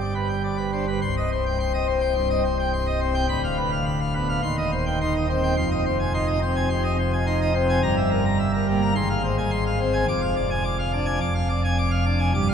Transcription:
pipe organ
Already playing: G1 G2
0.01 D5
0.15 B4
0.29 G5
0.44 D5
0.57 B4
0.73 D4 C5
0.88 B4
1.02 C1 C2 C6
1.17 D#5
1.32 C5
1.46 G5
1.60 C6
1.74 D#5
1.87 C4 C5
2.01 G5
2.15 G2 C6
2.30 D#5
2.44 C5
2.59 G5
2.73 C6
2.87 D#5
3.01 C4 C5
3.14 G5
3.29 D1 D2 B5
3.44 F5
3.57 B4
3.72 F5
3.86 B5
4.01 F5
4.15 B3 B4
4.29 F5
4.43 D#1 D#2 C6
4.58 D#5
4.72 C5
4.86 G5
5.01 D#4 C6
5.16 D#5
5.30 C4 C5
5.43 G5
5.56 F1 F2 C6
5.71 D#5
5.86 C5
6.00 G#5
6.14 D#4 C6
6.27 D#5
6.42 C4 C5
6.56 G#5
6.70 C3 C6
6.84 D#5
6.99 C5
7.13 G#5
7.26 D#4 C6
7.41 D#5
7.55 C4 C5
7.69 G#5
7.83 G1 G2 A#5
7.97 E5
8.11 A#4
8.25 A#5
8.39 E5
8.54 A#4
8.68 G3 A#3
8.82 A#5
8.95 G#1 G#2 C6
9.10 F5
9.24 C5
9.38 G#5
9.51 C6
9.66 F5
9.80 C4 C5
9.93 G#5
10.08 F1 F2 D6
10.22 F5
10.36 D5
10.50 G#5
10.64 D6
10.79 F5
10.93 D4 D5
11.05 G#5
11.20 F1 F2 D6
11.35 F5
11.49 D5
11.64 G#5
11.78 D6
11.91 F5
12.06 D4 D5
12.19 G#5
12.34 G1 G2 D6
12.49 F5

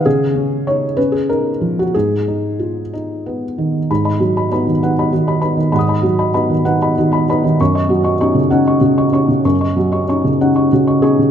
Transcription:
felt piano
0.05 C#3 G#4
0.35 C#4
0.67 D#4 C#5
0.97 C#4 B4
1.12 G#4
1.29 D#4 A#4
1.61 F3
1.79 F#4
1.94 G#2 G#4
2.28 D#4
2.59 F4
2.93 D#4
3.26 B3
3.58 D#3
3.91 G#2 B5
4.05 D#5 B5
4.20 F#3 F#4
4.37 D#5 B5
4.52 B3 D#4 D#5 B5
4.67 D#3
4.83 B3 D#4 F#5
4.99 D#5 B5
5.12 D#3 F#4
5.27 D#5 B5
5.41 B3 D#4 D#5 B5
5.57 D#3
5.72 G#2 F#5 B5
5.79 D#6
5.88 D#5 B5
6.02 F#3 F#4
6.19 D#5 B5
6.34 B3 D#4 D#5 B5
6.50 D#3
6.65 B3 D#4 F#5
6.82 D#5 B5
6.98 D#3 F#4
7.12 D#5 B5
7.29 B3 D#4 D#5 B5
7.44 D#3
7.60 F#2 C#6
7.75 D#5 C#6
7.89 F#3 F#4
8.04 D#5 C#6
8.20 C#4 D#4 D#5 C#6
8.34 C#3
8.50 C#4 D#4 F#5
8.67 D#5 C#6
8.81 C#3 F#4
8.98 D#5 C#6
9.12 C#4 D#4 D#5 C#6
9.28 C#3
9.45 F#2 C#6
9.61 D#5 C#6
9.76 F#3 F#4
9.92 D#5 C#6
10.08 C#4 D#4 D#5 C#6
10.24 C#3
10.41 C#4 D#4 F#5
10.56 D#5 C#6
10.72 C#3 F#4
10.87 D#5 C#6
11.02 C#4 D#4 G#4 D#5 C#6
11.19 C#3

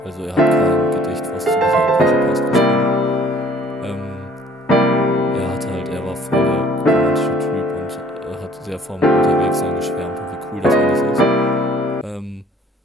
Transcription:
grand piano
Already playing: D3 A3 C4 F4 E5
0.37 D3 A3 C4 F4 E5
1.46 A4 F5
1.61 C5 A5
1.73 E5 C6
1.88 C5 A5
1.99 C#3 G#3 B3 F4 D#5
2.53 C3 G3 A#3 E4 D5
4.69 C3 G3 A#3 E4 D5
6.32 C3 G3 A#3 E4 D5
6.85 D3 A3 C4 F4 E5
9.02 D3 A3 C4 F4 G4
10.64 C#3 G#3 B3 F4 C#5
10.72 D#5
11.18 C3 G3 A#3 E4 D5

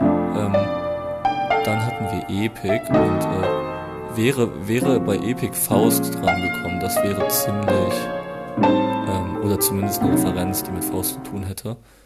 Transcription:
honky-tonk piano
0.01 F2 F3 A3
0.05 D4
0.54 D5
1.25 G5
1.50 A4 F5
2.69 E5
2.90 F2 D#3 A3 D#5
2.95 F#4 A4
3.43 A4 C5
4.81 F3 C4 F#4
5.72 A#2 F3
5.79 G#3
5.83 C#4
6.27 F5
6.96 D#5
7.20 G#4 C#5
7.67 F3 A#3 C5
7.91 C#5
8.57 A2 G3
8.63 C4 C5 A5
8.68 D#4
9.35 A4
9.58 G4
9.83 F4
10.01 D2 C3
10.08 F#3 D#4

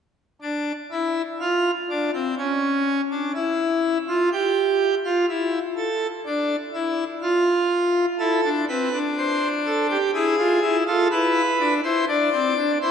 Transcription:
pipe organ
0.42 D4
0.92 E4
1.41 F4
1.90 D4
2.14 C4
2.38 C#4
3.11 D4
3.35 E4
4.08 F4
4.32 G4
5.05 F4
5.29 E4
5.77 A4
6.26 D4
6.74 E4
7.22 F4
8.19 E4 A4
8.44 D4
8.69 C4 B4
8.93 D4
9.18 C5
9.66 A4
9.90 G4
10.14 E4 G#4
10.39 F4
10.62 E4
10.87 F4 A4
11.11 E4 B4
11.60 D4
11.84 E4 C5
12.08 D4 D5
12.33 C4
12.57 D4
12.82 E4 C5

